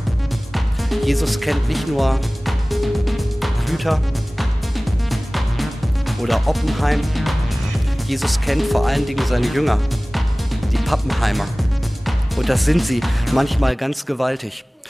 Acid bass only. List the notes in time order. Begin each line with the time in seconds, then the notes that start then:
0.07 A#2
0.19 C#4
0.31 A#2
0.55 A#3
0.79 A#3
1.03 G#2
1.15 A#3
1.27 A#2
1.51 A#3
1.63 A#2
1.75 D#3
1.99 A#2
2.11 C#4
2.23 A#2
2.47 A#3
2.71 A#3
2.95 G#2
3.07 A#3
3.19 A#2
3.43 A#3
3.55 A#2
3.67 D#3
3.91 A#2
4.03 C#4
4.15 A#2
4.39 A#3
4.63 A#3
4.87 G#2
4.99 A#3
5.11 A#2
5.35 A#3
5.47 A#2
5.59 D#3
5.83 A#2
5.95 C#4
6.07 A#2
6.31 A#3
6.55 A#3
6.79 G#2
6.91 A#3
7.03 D#3
7.27 C3
7.39 A#2
7.51 A#1
7.63 A#2
7.75 A#2
7.87 C#4
7.99 A#2
8.23 A#3
8.47 A#3
8.71 G#2
8.83 A#3
8.95 A#2
9.19 A#3
9.31 A#2
9.43 D#3
9.67 A#2
9.79 C#4
9.91 A#2
10.15 A#3
10.39 A#3
10.63 G#2
10.75 A#3
10.87 A#2
11.11 A#3
11.23 A#2
11.35 D#3
11.59 A#2
11.71 C#4
11.83 A#2
12.07 A#3
12.31 A#3
12.55 G#2
12.67 A#3
12.79 A#2
13.03 A#3
13.15 A#2
13.27 D#3
13.51 A#2
13.63 C#4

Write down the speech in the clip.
Jesus kennt nicht nur Klüter oder Oppenheim, Jesus kennt vor allen Dingen seine Jünger, die Pappenheimer. Und das sind sie manchmal ganz gewaltig.